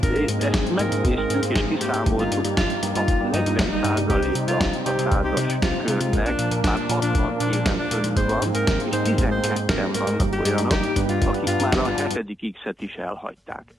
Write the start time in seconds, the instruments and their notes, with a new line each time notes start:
0.03 analog synth bass G#1, tine electric piano G#2 A#3 C4 D#4 G#4, analog synth pad G#3 A#3 C4, alto saxophone A#4, kick, closed hi-hat
0.16 closed hi-hat
0.28 analog synth bass G#2, closed hi-hat
0.41 analog synth bass G#2, tine electric piano G#2 A#3 C4 D#4 G#4, alto saxophone G#4, closed hi-hat
0.54 analog synth bass G#1, kick, snare, closed hi-hat
0.67 closed hi-hat
0.79 analog synth bass G#2, tine electric piano G#2 A#3 C4 D#4 G#4, alto saxophone A#4, closed hi-hat
0.92 analog synth bass G#2, closed hi-hat
1.05 analog synth bass G#1, kick, closed hi-hat
1.17 tine electric piano G#2 A#3 C4 D#4 G#4, alto saxophone A#4
1.30 analog synth bass G#2, closed hi-hat
1.43 analog synth bass G#2, closed hi-hat
1.55 analog synth bass G#1, tine electric piano G#2 A#3 C4 D#4 G#4, alto saxophone G#4, kick, snare, closed hi-hat
1.81 analog synth bass G#2, alto saxophone G4, closed hi-hat
1.94 analog synth bass G#2, closed hi-hat
2.06 analog synth bass G1, tine electric piano G2 G3 A#3 D#4 G4, analog synth pad G3 D#4, kick, closed hi-hat
2.19 alto saxophone F4, closed hi-hat
2.32 analog synth bass G2, closed hi-hat
2.44 analog synth bass G2, tine electric piano G2 G3 A#3 D#4 G4, closed hi-hat
2.57 analog synth bass G1, alto saxophone F4, kick, snare, closed hi-hat
2.70 closed hi-hat
2.83 analog synth bass G2, tine electric piano G2 G3 A#3 D#4 G4, closed hi-hat
2.95 analog synth bass G2, alto saxophone F4, closed hi-hat
3.08 analog synth bass G1, kick, closed hi-hat
3.21 tine electric piano G2 G3 A#3 D#4 G4
3.33 analog synth bass G2, alto saxophone D#4, closed hi-hat
3.46 analog synth bass G2, tine electric piano G2 G3 A#3 D#4 F4, closed hi-hat
3.59 analog synth bass G1, kick, snare, closed hi-hat
3.72 tine electric piano G2 G3 A#3 D#4 G4, alto saxophone D#4
3.84 analog synth bass G2, closed hi-hat
3.97 analog synth bass G2, tine electric piano C3 G3 A#3 D#4 G4, closed hi-hat
4.10 analog synth bass C2, tine electric piano C3 C4 D#4 G4 C5, analog synth pad C4, alto saxophone G4, kick, closed hi-hat
4.23 closed hi-hat
4.35 analog synth bass C3, closed hi-hat
4.48 analog synth bass C3, tine electric piano C3 C4 D#4 G4 C5, alto saxophone F4, closed hi-hat
4.61 analog synth bass C2, kick, snare, closed hi-hat
4.73 closed hi-hat
4.86 analog synth bass C3, tine electric piano C3 C4 D#4 G4 C5, alto saxophone G4, closed hi-hat
4.99 analog synth bass C3, closed hi-hat
5.11 analog synth bass C2, kick, closed hi-hat
5.24 tine electric piano C3 C4 D#4 G4 C5, alto saxophone G4
5.37 analog synth bass C3, closed hi-hat
5.50 analog synth bass C3, closed hi-hat
5.62 analog synth bass C2, tine electric piano C3 C4 D#4 G4 C5, alto saxophone F4, kick, snare, closed hi-hat
5.88 analog synth bass C3, alto saxophone F4, closed hi-hat
6.00 analog synth bass C3, closed hi-hat
6.13 analog synth bass A#1, tine electric piano A#2 A#3 D4 F4 A#4, analog synth pad F3 A#3 D4, kick, closed hi-hat
6.26 alto saxophone D4, closed hi-hat
6.39 analog synth bass A#2, closed hi-hat
6.51 tine electric piano A#2 A#3 D4 F4 A#4, analog synth bass A#2, closed hi-hat
6.64 analog synth bass A#1, alto saxophone D4, kick, snare, closed hi-hat
6.77 closed hi-hat
6.89 analog synth bass A#2, tine electric piano A#2 A#3 D4 F4 A#4, closed hi-hat
7.02 analog synth bass A#2, alto saxophone D4, closed hi-hat
7.15 analog synth bass A#1, kick, closed hi-hat
7.28 tine electric piano A#2 A#3 D4 F4 A#4
7.40 analog synth bass A#2, alto saxophone D4, closed hi-hat
7.53 analog synth bass A#2, closed hi-hat
7.66 analog synth bass A#1, tine electric piano A#2 A#3 D4 F4 A#4, kick, snare, closed hi-hat
7.78 alto saxophone D4
7.91 analog synth bass A#2, closed hi-hat
8.04 analog synth bass A#2, closed hi-hat
8.16 analog synth bass G#1, tine electric piano G#2 A#3 C4 D#4 G#4, analog synth pad G#3 C4, alto saxophone C5, kick, closed hi-hat
8.29 closed hi-hat
8.42 analog synth bass G#2, closed hi-hat
8.55 analog synth bass G#2, tine electric piano G#2 A#3 C4 D#4 G#4, alto saxophone A#4, closed hi-hat
8.67 analog synth bass G#1, kick, snare, closed hi-hat
8.80 closed hi-hat
8.93 analog synth bass G#2, tine electric piano G#2 A#3 C4 D#4 G#4, alto saxophone C5, closed hi-hat
9.05 analog synth bass G#2, closed hi-hat
9.18 analog synth bass G#1, kick, closed hi-hat
9.31 tine electric piano G#2 A#3 C4 D#4 G#4, alto saxophone C5
9.44 analog synth bass G#2, closed hi-hat
9.56 analog synth bass G#2, closed hi-hat
9.69 analog synth bass G#1, tine electric piano G#2 A#3 C4 D#4 G#4, alto saxophone A#4, kick, snare, closed hi-hat
9.94 analog synth bass G#2, alto saxophone A#4, closed hi-hat
10.07 analog synth bass G#2, closed hi-hat
10.20 analog synth bass G1, tine electric piano G2 G3 A#3 D#4 G4, analog synth pad G3 D#4, kick, closed hi-hat
10.33 alto saxophone G4, closed hi-hat
10.45 analog synth bass G2, closed hi-hat
10.58 analog synth bass G2, tine electric piano G2 G3 A#3 D#4 G4, closed hi-hat
10.71 analog synth bass G1, alto saxophone G4, kick, snare, closed hi-hat
10.84 closed hi-hat
10.96 analog synth bass G2, tine electric piano G2 B3 D4 G4 B4, kick, closed hi-hat
11.09 analog synth bass G2, alto saxophone F4, closed hi-hat
11.22 analog synth bass G1, analog synth pad B3 D4, kick, closed hi-hat
11.34 tine electric piano G2 B3 D4 G4 B4, closed hi-hat
11.47 analog synth bass G2, alto saxophone F4, closed hi-hat
11.60 analog synth bass G2, closed hi-hat
11.72 analog synth bass G1, tine electric piano G2 B3 D4 G4 B4, kick, snare, closed hi-hat
11.85 alto saxophone F4, closed hi-hat
11.98 analog synth bass G2, closed hi-hat
12.10 analog synth bass G2, closed hi-hat